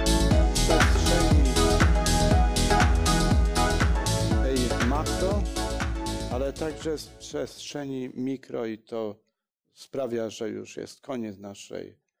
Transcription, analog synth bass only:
0.06 0.17 A1 medium
0.20 0.29 A1 medium
0.31 0.42 E2 loud
0.56 0.67 E1 medium
0.70 0.79 E1 medium
0.81 1.08 E2 medium
1.06 1.17 E1 medium
1.20 1.29 E1 medium
1.31 1.42 E2 loud
1.56 1.67 E1 medium
1.70 1.79 E1 medium
1.81 1.92 E2 medium
2.06 2.17 E1 medium
2.20 2.29 E1 medium
2.31 2.42 E2 loud
2.56 2.67 E1 medium
2.70 2.79 E1 medium
2.81 3.07 E2 medium
3.06 3.17 E1 medium
3.20 3.29 E1 medium
3.31 3.42 E2 loud
3.56 3.67 E1 medium
3.70 3.79 E1 medium
3.81 3.92 E2 loud
4.06 4.17 A1 medium
4.20 4.29 A1 medium
4.31 4.42 A2 loud
4.56 4.67 A1 medium
4.70 4.79 A1 medium
4.81 5.07 A2 medium
5.06 5.17 A1 medium
5.20 5.29 A1 medium
5.31 5.42 A2 loud
5.56 5.67 A1 medium
5.70 5.79 A1 medium
5.81 5.92 A2 loud
6.06 6.17 A1 medium
6.20 6.29 A1 medium
6.31 6.42 A2 loud
6.56 6.67 A1 medium
6.70 6.79 A1 medium
6.81 7.08 A2 medium
7.06 7.17 A1 medium
7.20 7.29 A1 medium
7.31 7.42 A2 medium
7.56 7.67 A1 medium
7.70 7.83 A1 medium
7.81 7.92 A2 medium
8.06 8.17 A1 loud
8.20 8.29 A1 medium

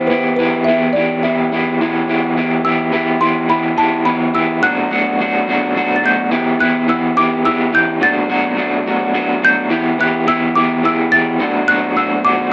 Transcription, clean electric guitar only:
0.00 0.10 E4 loud
0.00 0.11 G4 loud
0.10 0.38 E3 medium
0.10 0.38 B3 medium
0.10 0.39 E4 medium
0.10 0.39 G4 medium
0.39 0.67 E3 medium
0.39 0.68 B3 medium
0.39 0.68 E4 loud
0.39 0.68 G4 loud
0.67 0.94 E3 medium
0.67 0.95 B3 loud
0.67 0.96 E4 loud
0.67 0.96 G4 medium
0.95 1.23 E3 medium
0.95 1.24 B3 medium
0.95 1.24 E4 medium
0.95 1.24 G4 loud
1.23 1.51 E3 loud
1.23 1.51 B3 medium
1.23 1.52 E4 medium
1.23 1.52 G4 loud
1.52 1.79 E3 medium
1.52 1.80 B3 loud
1.52 1.80 E4 loud
1.52 1.81 G4 medium
1.81 2.07 E3 medium
1.81 2.08 B3 medium
1.81 2.08 E4 loud
1.81 2.09 G4 medium
2.08 2.35 E3 medium
2.08 2.36 B3 loud
2.08 2.36 E4 medium
2.08 2.37 G4 loud
2.36 2.64 E3 medium
2.36 2.64 B3 medium
2.36 2.64 E4 medium
2.36 2.65 G4 medium
2.65 2.91 E3 medium
2.65 2.91 B3 medium
2.65 2.92 E4 medium
2.65 2.92 G4 medium
2.92 3.19 E3 medium
2.92 3.21 B3 loud
2.92 3.20 E4 loud
2.92 3.21 G4 loud
3.21 3.47 E3 medium
3.21 3.49 B3 medium
3.21 3.48 E4 medium
3.21 3.49 G4 loud
3.48 3.75 E3 medium
3.48 3.77 B3 medium
3.48 3.77 E4 medium
3.48 3.77 G4 medium
3.77 4.04 E3 medium
3.77 4.06 B3 medium
3.77 4.05 E4 loud
3.77 4.05 G4 loud
4.05 4.33 E3 medium
4.05 4.34 B3 medium
4.05 4.34 E4 medium
4.05 4.34 G4 loud
4.34 4.61 E3 medium
4.34 4.62 B3 medium
4.34 4.61 E4 loud
4.34 4.61 G4 medium
4.62 4.89 B2 loud
4.62 4.90 F#3 medium
4.62 4.90 A3 loud
4.62 4.91 D4 medium
4.62 4.91 F#4 loud
4.90 5.18 B2 medium
4.90 5.19 F#3 loud
4.90 5.19 A3 loud
4.90 5.20 D4 medium
4.90 5.20 F#4 loud
5.19 5.46 B2 medium
5.19 5.47 F#3 medium
5.19 5.47 A3 medium
5.19 5.48 D4 loud
5.19 5.49 F#4 loud
5.48 5.74 B2 medium
5.48 5.75 F#3 loud
5.48 5.75 A3 loud
5.48 5.76 D4 loud
5.48 5.76 F#4 loud
5.75 6.02 B2 medium
5.75 6.02 F#3 medium
5.75 6.03 A3 medium
5.75 6.04 D4 loud
5.75 6.04 F#4 loud
6.03 6.30 B2 medium
6.03 6.30 F#3 medium
6.03 6.30 A3 medium
6.03 6.31 D4 medium
6.03 6.31 F#4 medium
6.31 6.58 E3 loud
6.31 6.60 B3 loud
6.31 6.59 E4 loud
6.31 6.60 G4 loud
6.59 6.86 E3 loud
6.59 6.88 B3 medium
6.59 6.87 E4 loud
6.59 6.88 G4 loud
6.87 7.15 E3 medium
6.87 7.17 B3 loud
6.87 7.16 E4 medium
6.87 7.17 G4 medium
7.16 7.43 E3 medium
7.16 7.45 B3 medium
7.16 7.44 E4 loud
7.16 7.45 G4 loud
7.45 7.71 E3 medium
7.45 7.72 B3 loud
7.45 7.72 E4 loud
7.45 7.72 G4 medium
7.72 7.99 E3 medium
7.72 8.01 B3 medium
7.72 7.99 E4 medium
7.72 8.00 G4 medium
8.00 8.27 B2 loud
8.00 8.28 F#3 medium
8.00 8.28 A3 loud
8.00 8.29 D4 loud
8.00 8.29 F#4 loud
8.28 8.55 B2 loud
8.28 8.56 F#3 loud
8.28 8.56 A3 loud
8.28 8.57 D4 loud
8.28 8.57 F#4 loud
8.57 8.85 B2 medium
8.57 8.85 F#3 medium
8.57 8.86 A3 medium
8.57 8.86 D4 medium
8.57 8.86 F#4 medium
8.86 9.12 B2 medium
8.86 9.12 F#3 medium
8.86 9.13 A3 loud
8.86 9.13 D4 loud
8.86 9.14 F#4 loud
9.13 9.41 B2 medium
9.13 9.41 F#3 loud
9.13 9.42 A3 medium
9.13 9.42 D4 medium
9.13 9.42 F#4 medium
9.42 9.69 B2 medium
9.42 9.69 F#3 medium
9.42 9.69 A3 medium
9.42 9.69 D4 medium
9.42 9.69 F#4 medium
9.69 9.97 E3 medium
9.69 9.99 B3 loud
9.69 9.98 E4 loud
9.69 9.99 G4 loud
9.98 10.25 E3 medium
9.98 10.26 B3 medium
9.98 10.26 E4 loud
9.98 10.26 G4 loud
10.26 10.54 E3 medium
10.26 10.56 B3 medium
10.26 10.55 E4 loud
10.26 10.55 G4 medium
10.55 10.82 E3 medium
10.55 10.83 B3 loud
10.55 10.83 E4 loud
10.55 10.84 G4 loud
10.83 11.11 E3 medium
10.83 11.12 B3 loud
10.83 11.12 E4 loud
10.83 11.12 G4 loud
11.12 11.38 E3 medium
11.12 11.40 B3 medium
11.12 11.39 E4 medium
11.12 11.39 G4 loud
11.39 11.66 B2 loud
11.39 11.66 F#3 loud
11.39 11.67 A3 loud
11.39 11.67 D4 loud
11.39 11.68 F#4 loud
11.67 11.94 B2 medium
11.67 11.95 F#3 loud
11.67 11.95 A3 loud
11.67 11.96 D4 medium
11.67 11.96 F#4 loud
11.96 12.23 B2 medium
11.96 12.23 F#3 medium
11.96 12.24 A3 medium
11.96 12.24 D4 loud
11.96 12.24 F#4 loud
12.24 12.50 B2 loud
12.24 12.51 F#3 loud
12.24 12.51 A3 loud
12.24 12.52 D4 loud
12.24 12.52 F#4 loud

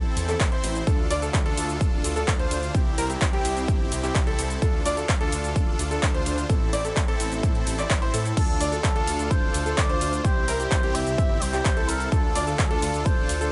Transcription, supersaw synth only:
0.00 0.26 C4 loud
0.00 0.26 E4 medium
0.00 0.26 A4 loud
0.29 0.49 C4 medium
0.29 0.49 E4 medium
0.29 0.49 A4 medium
0.52 0.84 C4 medium
0.52 0.84 E4 medium
0.52 0.84 C5 loud
0.87 1.08 D4 medium
0.87 1.08 A4 medium
1.10 1.19 D4 loud
1.10 1.19 F4 medium
1.10 1.19 D5 loud
1.22 1.38 D4 medium
1.22 1.38 F4 medium
1.22 1.38 A4 medium
1.46 2.14 D4 loud
1.46 2.14 F4 medium
1.46 2.14 A4 loud
2.16 2.37 D4 medium
2.16 2.37 F4 medium
2.16 2.37 A4 medium
2.39 2.72 D4 medium
2.39 2.72 F4 medium
2.39 2.72 C5 loud
2.75 2.95 C4 medium
2.75 2.95 E4 medium
2.75 2.95 G4 medium
2.98 3.07 C4 loud
2.98 3.07 E4 medium
2.98 3.07 A#4 loud
3.10 3.25 C4 medium
3.10 3.25 E4 medium
3.10 3.25 G4 medium
3.33 4.01 C4 loud
3.33 4.01 E4 medium
3.33 4.01 G4 loud
4.03 4.24 C4 medium
4.03 4.24 E4 medium
4.03 4.24 G4 medium
4.27 4.59 C4 medium
4.27 4.59 E4 medium
4.27 4.59 A4 loud
4.62 4.83 D4 medium
4.62 4.83 F4 medium
4.62 4.83 A4 medium
4.85 4.94 D4 loud
4.85 4.94 F4 medium
4.85 4.94 D5 loud
4.97 5.13 D4 medium
4.97 5.13 F4 medium
4.97 5.13 A4 medium
5.21 5.89 D4 loud
5.21 5.89 F4 medium
5.21 5.89 A4 loud
5.91 6.12 D4 medium
5.91 6.12 F4 medium
5.91 6.12 A4 medium
6.14 6.47 D4 medium
6.14 6.47 F4 medium
6.14 6.47 C5 loud
6.50 6.70 C4 medium
6.50 6.70 E4 medium
6.50 6.70 A4 medium
6.73 6.82 C4 loud
6.73 6.82 E4 medium
6.73 6.82 D5 loud
6.85 7.00 C4 medium
6.85 7.00 E4 medium
6.85 7.00 A4 medium
7.08 7.76 C4 loud
7.08 7.76 E4 medium
7.08 7.76 A4 loud
7.78 7.99 C4 medium
7.78 7.99 E4 medium
7.78 7.99 D5 medium
8.02 8.11 C4 loud
8.02 8.11 E4 medium
8.02 8.11 C5 loud
8.14 8.34 C4 medium
8.14 8.34 E4 medium
8.14 8.34 A4 medium
8.37 8.58 D4 medium
8.37 8.58 F4 medium
8.37 8.58 A4 medium
8.60 8.69 D4 loud
8.60 8.69 F4 medium
8.60 8.69 D5 loud
8.72 8.88 D4 medium
8.72 8.88 F4 medium
8.72 8.88 A4 medium
8.96 9.64 D4 loud
8.96 9.64 F4 medium
8.96 9.64 A4 loud
9.66 9.87 D4 medium
9.66 9.87 F4 medium
9.66 9.87 A4 medium
9.89 10.22 D4 medium
9.89 10.22 F4 medium
9.89 10.22 C5 loud
10.25 10.45 C4 medium
10.25 10.45 E4 medium
10.25 10.45 G4 medium
10.48 10.57 C4 loud
10.48 10.57 E4 medium
10.48 10.57 A#4 loud
10.60 10.75 C4 medium
10.60 10.75 E4 medium
10.60 10.75 G4 medium
10.83 11.51 C4 loud
10.83 11.51 E4 medium
10.83 11.51 G4 loud
11.53 11.74 C4 medium
11.53 11.74 E4 medium
11.53 11.74 G4 medium
11.77 12.09 C4 medium
11.77 12.09 E4 medium
11.77 12.09 A4 loud
12.12 12.33 D4 medium
12.12 12.33 F4 medium
12.12 12.33 A4 medium
12.35 12.44 D4 loud
12.35 12.44 F4 medium
12.35 12.44 D5 loud
12.47 12.63 D4 medium
12.47 12.63 F4 medium
12.47 12.63 A4 medium
12.71 13.39 D4 loud
12.71 13.39 F4 medium
12.71 13.39 A4 loud
13.41 13.52 D4 medium
13.41 13.52 F4 medium
13.41 13.52 A4 medium

